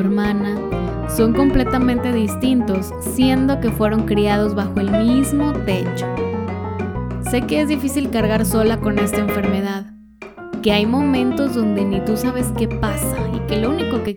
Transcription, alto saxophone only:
0, 0, Header, 1, 2, 480
1, 0, Start_track
1, 0, Tempo, 311526
1, 388, Time_signature, 4, 2, 24, 8
1, 21691, End_track
2, 0, Start_track
2, 0, Title_t, "Alto saxophone"
2, 0, Program_c, 0, 65
2, 0, Note_on_c, 0, 68, 88
2, 148, Note_on_c, 0, 70, 81
2, 171, Note_off_c, 0, 68, 0
2, 316, Note_off_c, 0, 70, 0
2, 325, Note_on_c, 0, 66, 62
2, 384, Note_on_c, 0, 67, 87
2, 407, Note_off_c, 0, 66, 0
2, 623, Note_on_c, 0, 68, 91
2, 646, Note_off_c, 0, 67, 0
2, 856, Note_off_c, 0, 68, 0
2, 865, Note_on_c, 0, 67, 89
2, 1091, Note_off_c, 0, 67, 0
2, 1117, Note_on_c, 0, 65, 91
2, 1363, Note_on_c, 0, 63, 102
2, 1386, Note_off_c, 0, 65, 0
2, 2063, Note_off_c, 0, 63, 0
2, 2072, Note_on_c, 0, 66, 104
2, 2518, Note_off_c, 0, 66, 0
2, 2554, Note_on_c, 0, 69, 97
2, 2804, Note_on_c, 0, 71, 96
2, 2827, Note_off_c, 0, 69, 0
2, 3518, Note_off_c, 0, 71, 0
2, 7598, Note_on_c, 0, 76, 99
2, 7704, Note_off_c, 0, 76, 0
2, 7841, Note_on_c, 0, 75, 108
2, 8283, Note_off_c, 0, 75, 0
2, 8313, Note_on_c, 0, 75, 97
2, 8559, Note_on_c, 0, 71, 96
2, 8583, Note_off_c, 0, 75, 0
2, 9035, Note_off_c, 0, 71, 0
2, 9041, Note_on_c, 0, 71, 103
2, 9483, Note_off_c, 0, 71, 0
2, 9514, Note_on_c, 0, 70, 97
2, 9959, Note_off_c, 0, 70, 0
2, 9982, Note_on_c, 0, 68, 79
2, 10884, Note_off_c, 0, 68, 0
2, 13829, Note_on_c, 0, 68, 94
2, 13943, Note_off_c, 0, 68, 0
2, 14069, Note_on_c, 0, 68, 105
2, 14184, Note_off_c, 0, 68, 0
2, 14313, Note_on_c, 0, 68, 97
2, 14426, Note_off_c, 0, 68, 0
2, 14552, Note_on_c, 0, 68, 94
2, 14666, Note_off_c, 0, 68, 0
2, 21691, End_track
0, 0, End_of_file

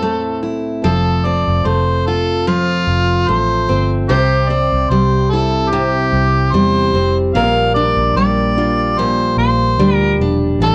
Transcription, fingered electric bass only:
0, 0, Header, 1, 2, 480
1, 0, Start_track
1, 0, Key_signature, -1, "major"
1, 0, Tempo, 813008
1, 501, Time_signature, 4, 2, 24, 8
1, 6343, End_track
2, 0, Start_track
2, 0, Title_t, "Fingered electric bass"
2, 0, Program_c, 0, 33
2, 0, Note_on_c, 0, 40, 80
2, 257, Note_off_c, 0, 40, 0
2, 257, Note_on_c, 0, 36, 78
2, 480, Note_off_c, 0, 36, 0
2, 497, Note_on_c, 0, 29, 91
2, 848, Note_off_c, 0, 29, 0
2, 871, Note_on_c, 0, 29, 85
2, 971, Note_off_c, 0, 29, 0
2, 976, Note_on_c, 0, 29, 77
2, 1675, Note_off_c, 0, 29, 0
2, 1696, Note_on_c, 0, 29, 87
2, 1920, Note_off_c, 0, 29, 0
2, 1941, Note_on_c, 0, 33, 73
2, 2162, Note_off_c, 0, 33, 0
2, 2181, Note_on_c, 0, 31, 73
2, 2402, Note_off_c, 0, 31, 0
2, 2421, Note_on_c, 0, 36, 90
2, 2770, Note_off_c, 0, 36, 0
2, 2790, Note_on_c, 0, 36, 94
2, 2891, Note_off_c, 0, 36, 0
2, 2896, Note_on_c, 0, 36, 93
2, 3596, Note_off_c, 0, 36, 0
2, 3617, Note_on_c, 0, 36, 87
2, 3840, Note_off_c, 0, 36, 0
2, 3855, Note_on_c, 0, 40, 74
2, 4093, Note_on_c, 0, 29, 73
2, 4102, Note_off_c, 0, 40, 0
2, 4318, Note_off_c, 0, 29, 0
2, 4338, Note_on_c, 0, 34, 98
2, 4688, Note_off_c, 0, 34, 0
2, 4705, Note_on_c, 0, 34, 89
2, 4808, Note_off_c, 0, 34, 0
2, 4811, Note_on_c, 0, 34, 92
2, 5513, Note_off_c, 0, 34, 0
2, 5534, Note_on_c, 0, 34, 78
2, 5758, Note_off_c, 0, 34, 0
2, 5774, Note_on_c, 0, 38, 82
2, 5998, Note_off_c, 0, 38, 0
2, 6015, Note_on_c, 0, 28, 81
2, 6239, Note_off_c, 0, 28, 0
2, 6253, Note_on_c, 0, 33, 97
2, 6343, Note_off_c, 0, 33, 0
2, 6343, End_track
0, 0, End_of_file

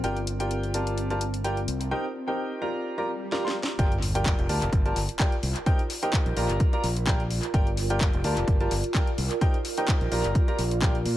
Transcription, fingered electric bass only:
0, 0, Header, 1, 2, 480
1, 0, Start_track
1, 0, Key_signature, -2, "minor"
1, 0, Tempo, 468750
1, 41, Time_signature, 4, 2, 24, 8
1, 11434, End_track
2, 0, Start_track
2, 0, Title_t, "Fingered electric bass"
2, 0, Program_c, 0, 33
2, 41, Note_on_c, 0, 31, 79
2, 1699, Note_off_c, 0, 31, 0
2, 1721, Note_on_c, 0, 36, 85
2, 1961, Note_off_c, 0, 36, 0
2, 3880, Note_on_c, 0, 31, 92
2, 4447, Note_off_c, 0, 31, 0
2, 4492, Note_on_c, 0, 29, 96
2, 4577, Note_off_c, 0, 29, 0
2, 4600, Note_on_c, 0, 38, 89
2, 4703, Note_off_c, 0, 38, 0
2, 4731, Note_on_c, 0, 29, 92
2, 4817, Note_off_c, 0, 29, 0
2, 4839, Note_on_c, 0, 31, 81
2, 5033, Note_off_c, 0, 31, 0
2, 5080, Note_on_c, 0, 31, 85
2, 5183, Note_off_c, 0, 31, 0
2, 5560, Note_on_c, 0, 36, 96
2, 5663, Note_off_c, 0, 36, 0
2, 6411, Note_on_c, 0, 34, 99
2, 6497, Note_off_c, 0, 34, 0
2, 6521, Note_on_c, 0, 34, 96
2, 6624, Note_off_c, 0, 34, 0
2, 6651, Note_on_c, 0, 31, 93
2, 6737, Note_off_c, 0, 31, 0
2, 7000, Note_on_c, 0, 34, 100
2, 7567, Note_off_c, 0, 34, 0
2, 7720, Note_on_c, 0, 31, 98
2, 8287, Note_off_c, 0, 31, 0
2, 8331, Note_on_c, 0, 29, 100
2, 8417, Note_off_c, 0, 29, 0
2, 8441, Note_on_c, 0, 38, 95
2, 8544, Note_off_c, 0, 38, 0
2, 8571, Note_on_c, 0, 29, 94
2, 8658, Note_off_c, 0, 29, 0
2, 8679, Note_on_c, 0, 31, 84
2, 8873, Note_off_c, 0, 31, 0
2, 8921, Note_on_c, 0, 31, 86
2, 9024, Note_off_c, 0, 31, 0
2, 9401, Note_on_c, 0, 36, 94
2, 9504, Note_off_c, 0, 36, 0
2, 10252, Note_on_c, 0, 34, 95
2, 10338, Note_off_c, 0, 34, 0
2, 10359, Note_on_c, 0, 34, 90
2, 10463, Note_off_c, 0, 34, 0
2, 10491, Note_on_c, 0, 31, 91
2, 10577, Note_off_c, 0, 31, 0
2, 10840, Note_on_c, 0, 34, 96
2, 11314, Note_off_c, 0, 34, 0
2, 11321, Note_on_c, 0, 46, 79
2, 11424, Note_off_c, 0, 46, 0
2, 11434, End_track
0, 0, End_of_file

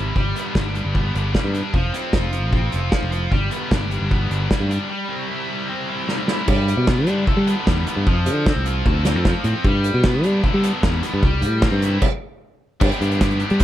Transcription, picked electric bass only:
0, 0, Header, 1, 2, 480
1, 0, Start_track
1, 0, Tempo, 395517
1, 187, Time_signature, 4, 2, 24, 8
1, 16551, End_track
2, 0, Start_track
2, 0, Title_t, "Picked electric bass"
2, 0, Program_c, 0, 34
2, 0, Note_on_c, 0, 32, 59
2, 129, Note_off_c, 0, 32, 0
2, 189, Note_on_c, 0, 31, 79
2, 390, Note_off_c, 0, 31, 0
2, 669, Note_on_c, 0, 31, 72
2, 971, Note_off_c, 0, 31, 0
2, 1029, Note_on_c, 0, 31, 72
2, 1331, Note_off_c, 0, 31, 0
2, 1392, Note_on_c, 0, 31, 80
2, 1591, Note_off_c, 0, 31, 0
2, 1752, Note_on_c, 0, 43, 62
2, 1951, Note_off_c, 0, 43, 0
2, 2109, Note_on_c, 0, 29, 76
2, 2309, Note_off_c, 0, 29, 0
2, 2588, Note_on_c, 0, 29, 76
2, 2951, Note_off_c, 0, 29, 0
2, 2951, Note_on_c, 0, 33, 74
2, 3251, Note_off_c, 0, 33, 0
2, 3325, Note_on_c, 0, 29, 79
2, 3518, Note_off_c, 0, 29, 0
2, 3669, Note_on_c, 0, 29, 65
2, 3970, Note_off_c, 0, 29, 0
2, 4023, Note_on_c, 0, 31, 85
2, 4225, Note_off_c, 0, 31, 0
2, 4509, Note_on_c, 0, 31, 76
2, 4810, Note_off_c, 0, 31, 0
2, 4864, Note_on_c, 0, 31, 75
2, 5168, Note_off_c, 0, 31, 0
2, 5218, Note_on_c, 0, 31, 83
2, 5423, Note_off_c, 0, 31, 0
2, 5587, Note_on_c, 0, 43, 66
2, 5789, Note_off_c, 0, 43, 0
2, 7869, Note_on_c, 0, 43, 93
2, 8173, Note_off_c, 0, 43, 0
2, 8222, Note_on_c, 0, 47, 88
2, 8583, Note_off_c, 0, 47, 0
2, 8583, Note_on_c, 0, 55, 89
2, 8788, Note_off_c, 0, 55, 0
2, 8943, Note_on_c, 0, 55, 77
2, 9148, Note_off_c, 0, 55, 0
2, 9312, Note_on_c, 0, 40, 97
2, 9514, Note_off_c, 0, 40, 0
2, 9666, Note_on_c, 0, 43, 76
2, 9769, Note_off_c, 0, 43, 0
2, 9793, Note_on_c, 0, 41, 100
2, 10028, Note_on_c, 0, 50, 80
2, 10046, Note_off_c, 0, 41, 0
2, 10333, Note_off_c, 0, 50, 0
2, 10391, Note_on_c, 0, 36, 86
2, 10694, Note_off_c, 0, 36, 0
2, 10751, Note_on_c, 0, 38, 97
2, 11112, Note_off_c, 0, 38, 0
2, 11112, Note_on_c, 0, 41, 84
2, 11314, Note_off_c, 0, 41, 0
2, 11460, Note_on_c, 0, 45, 95
2, 11565, Note_off_c, 0, 45, 0
2, 11704, Note_on_c, 0, 43, 101
2, 12010, Note_off_c, 0, 43, 0
2, 12065, Note_on_c, 0, 47, 96
2, 12430, Note_off_c, 0, 47, 0
2, 12430, Note_on_c, 0, 55, 96
2, 12632, Note_off_c, 0, 55, 0
2, 12792, Note_on_c, 0, 55, 85
2, 12993, Note_off_c, 0, 55, 0
2, 13143, Note_on_c, 0, 40, 104
2, 13348, Note_off_c, 0, 40, 0
2, 13514, Note_on_c, 0, 43, 78
2, 13613, Note_off_c, 0, 43, 0
2, 13622, Note_on_c, 0, 36, 98
2, 13854, Note_on_c, 0, 45, 84
2, 13873, Note_off_c, 0, 36, 0
2, 14165, Note_off_c, 0, 45, 0
2, 14216, Note_on_c, 0, 43, 90
2, 14525, Note_off_c, 0, 43, 0
2, 15548, Note_on_c, 0, 43, 100
2, 15650, Note_off_c, 0, 43, 0
2, 15787, Note_on_c, 0, 43, 80
2, 16295, Note_off_c, 0, 43, 0
2, 16396, Note_on_c, 0, 55, 91
2, 16494, Note_off_c, 0, 55, 0
2, 16502, Note_on_c, 0, 38, 93
2, 16551, Note_off_c, 0, 38, 0
2, 16551, End_track
0, 0, End_of_file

